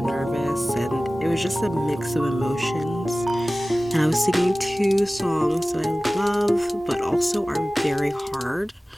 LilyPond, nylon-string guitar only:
\new Staff \with { instrumentName = "Nylon-string guitar" } { \time 4/4 \key bes \dorian \tempo 4 = 140 g'8 f'4 aes'8 g'2 | g'8 f'4 aes'8 g'4 f'4 | g'8 f'4 aes'8 g'2 | g'8 f'4 aes'8 aes'4 f'4 |
g'8 f'4 aes'8 g'2 | }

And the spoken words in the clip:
nervous and it was just a mix of emotions. And I was singing two songs that I love but also are very hard.